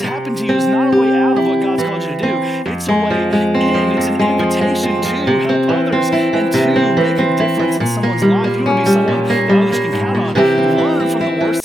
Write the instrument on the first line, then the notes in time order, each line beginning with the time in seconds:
steel-string acoustic guitar
0.04 C3
0.49 C4
0.92 G4
1.36 E4
1.78 E3
2.23 C4
2.66 F2
2.89 G#3
3.10 F3
3.33 G#3
3.54 C4
3.74 F3
3.97 F2
4.19 G#3
4.39 F3
4.61 G#3
4.83 C4
5.05 F3
5.27 C3
5.49 C4
5.69 E3
5.92 C4
6.13 E4
6.33 E3
6.54 C3
6.76 C4
6.97 E3
7.18 C4
7.40 E4
7.59 E3
7.80 A#2
8.03 A#3
8.22 G3
8.44 A#3
8.66 C#4
8.86 G3
9.08 A#2
9.30 A#3
9.49 G3
9.72 A#3
9.93 G#2
10.15 A#2
10.35 C3 E3 C4 E4 G4
10.58 C4
10.78 E3
11.00 C4
11.21 E4
11.41 E3